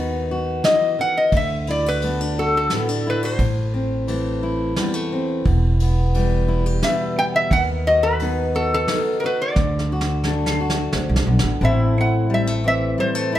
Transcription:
Already playing: D#2 D#3 B3 D#4 F#4
0.31 F#4
0.64 E3 D#5, snare, ride
0.99 D#3 F#5
1.17 D#5
1.32 D2 D3, kick, ride
1.37 E5
1.67 E4 D5, ride
1.86 F#4 B4
2.02 A3 B3, ride
2.21 D4
2.39 F#4 A4
2.57 A4
2.70 A2 B3, snare, ride
2.89 D4
3.07 E4 B4
3.23 F#4 C5
3.39 A1 A2, kick, ride
3.74 C4
4.08 E3 A3, ride
4.43 E4
4.76 E2 G3, snare, ride
4.94 A3
5.12 C4
5.45 E1 E2, kick, ride
5.80 B3, ride
6.14 E3 G3, ride
6.48 E4
6.66 G4
6.83 B2 G3 E5, snare, ride
7.19 B3 G5
7.36 E5
7.51 D#2 D#3 F#5, kick, ride
7.87 F#4 D#5
8.03 B4
8.19 B3 D#4, ride
8.55 F#4 A4
8.74 A4
8.88 D#3 D#4, snare, ride
9.20 F#4 A#4
9.26 B4
9.42 D5
9.56 D2 D3, kick, snare
9.79 snare
9.92 F#4
10.01 snare
10.24 A3 D4, snare
10.46 snare
10.52 C5
10.60 F#4
10.70 snare
10.93 D2 C3, snare
11.09 C2
11.16 snare
11.27 B1 B2
11.39 snare
11.44 A1
11.61 A1 A2 A3 C4 E4 E5
11.98 C4 F#5
12.30 G3
12.34 E5
12.47 A3
12.64 E3 C4 E5
12.98 G3 C5
13.15 A3
13.32 E4

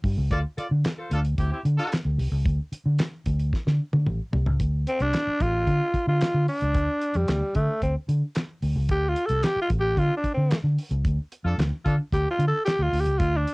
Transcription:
0.04 G2, kick, open hi-hat
0.18 C#2
0.31 D2 F4 A4 D5, kick, closed hi-hat
0.57 F4 A4 D5, muted fingered electric bass stroke, closed hi-hat
0.71 D3
0.84 snare, clap, closed hi-hat
0.98 F4 A4 C5
1.11 D2 D4 F4 A4, closed hi-hat
1.25 closed hi-hat
1.38 D2 C4 E4 G4, kick, closed hi-hat
1.51 C4 E4 G4
1.65 D3, closed hi-hat
1.78 D4 F4 A4, closed hi-hat
1.92 snare, clap, closed hi-hat
2.05 D2
2.18 C2, open hi-hat
2.32 C#2
2.46 D2, kick, closed hi-hat
2.72 muted fingered electric bass stroke, closed hi-hat
2.86 D3
2.99 snare, clap, closed hi-hat
3.26 D2, kick, closed hi-hat
3.39 closed hi-hat
3.53 kick, snare
3.67 D3, snare
3.93 D3, high tom
4.06 A1, mid tom
4.33 C2, floor tom
4.46 C#2, floor tom
4.60 D2, kick, closed hi-hat
4.87 C4, closed hi-hat
5.00 C2 D4, closed hi-hat
5.13 snare, clap, closed hi-hat
5.27 muted fingered electric bass stroke
5.40 A1 F4, kick, closed hi-hat
5.67 D3, kick, closed hi-hat
5.94 muted fingered electric bass stroke, kick, closed hi-hat
6.07 D3 F4
6.21 snare, clap, closed hi-hat
6.34 D3
6.48 D4, open hi-hat
6.61 C#2, closed hi-hat
6.74 D2, kick, closed hi-hat
7.01 closed hi-hat
7.14 F2 G3, closed hi-hat
7.28 D2, snare, clap, closed hi-hat
7.55 D3 A3, kick, closed hi-hat
7.82 D2 C4, kick, closed hi-hat
8.09 D3, closed hi-hat
8.35 snare, clap, closed hi-hat
8.62 D2, open hi-hat
8.76 C#2
8.89 D2 G4, kick, closed hi-hat
9.09 F4
9.16 closed hi-hat
9.26 C2 A4, closed hi-hat
9.43 G4, snare, clap, closed hi-hat
9.56 muted fingered electric bass stroke
9.61 F4
9.70 A1, kick, closed hi-hat
9.80 G4
9.97 D3 F4, kick, closed hi-hat
10.17 D4
10.24 muted fingered electric bass stroke, kick, closed hi-hat
10.34 D3 C4
10.51 snare, clap, closed hi-hat
10.64 D3
10.78 open hi-hat
10.91 C#2, closed hi-hat
11.05 D2, kick, closed hi-hat
11.32 closed hi-hat
11.45 F2 D4 F4 A4
11.58 D2, snare, clap, closed hi-hat
11.85 D3 D4 F4 A4, kick, closed hi-hat
12.12 D2 G4, kick, closed hi-hat
12.31 F4
12.39 D3, closed hi-hat
12.47 A4
12.65 G4, snare, clap, closed hi-hat
12.79 D2 F4
12.93 D2, open hi-hat
13.00 G4
13.06 C#2, closed hi-hat
13.18 D2 F4, kick, closed hi-hat
13.37 D4
13.47 closed hi-hat

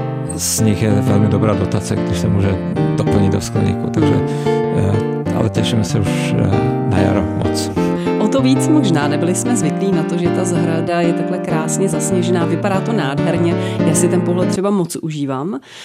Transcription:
Already playing: C3 D#3 A3 C4
0.27 F2
0.58 D#3 A3 C4
0.90 C3
1.06 D#3 A3 C4
1.52 A#2 F3 A3 D4
1.97 F3 A3 D4
2.14 F2
2.44 F3 A3 D4
2.76 D#3 A#3 D4 G4
3.06 A#3 D4 G4
3.39 A#2
3.55 A#3 D4 G4
4.01 D3 A#3 F4 A4
4.45 A#3 F4 A4
4.64 D3
4.93 A#3 F4 A4
5.26 G2 F3 B3 D4
5.56 F3 B3 D4
5.89 D3
6.06 F3 B3 D4
6.52 C3 A#3 D#4 G4
6.97 A#3 D#4 G4
7.15 G2
7.44 A#3 D#4 G4
7.76 F3 C4 D#4 A4
8.06 C4 D#4 A4
8.38 C3
8.55 C4 D#4 A4
9.01 A#2 G3 D4 F4
9.45 G3 D4 F4
9.63 F3
9.92 G3 D4 F4
10.25 A#2 G3 D4 F4
10.55 G3 D4 F4
10.87 F3
11.03 G3 D4 F4
11.49 D#3 G3 A#3 D4
11.93 G3 A#3 D4
12.11 A#2
12.41 G3 A#3 D4
12.74 D3 F#3 A3 D4
13.18 F#3 A3 D4
13.36 A2
13.51 F#3 A3 D4
13.79 F3 G#3 D4
13.96 A#2
14.41 F3 G#3 D4

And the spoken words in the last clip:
sníh je velmi dobrá dotace, když se může doplnit do skleníku. Takže hmm. Ale těšíme se už eh, na jaro moc. O to víc možná. Nebyli jsme zvyklí na to, že ta zahrada je takhle krásně zasněžená. Vypadá to nádherně. Já si ten pohled třeba moc užívám.